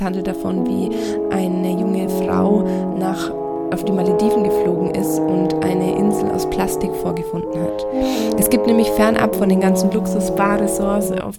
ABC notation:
X:1
M:4/4
L:1/16
Q:1/4=64
K:C#m
V:1 name="French horn"
G16 | B8- B2 z2 A4 | ^B8 c8 |]
V:2 name="French horn"
E16- | E4 D4 F6 z2 | D8 F8 |]
V:3 name="French horn" clef=bass
z2 B, A, G,3 A, F,4 E,4 | G,4 D,8- D,2 z2 | z2 ^B, A, G,3 A, F,4 E,3 F, |]
V:4 name="French horn" clef=bass
C,16- | C,8 C,6 z2 | G,,8 A,,8 |]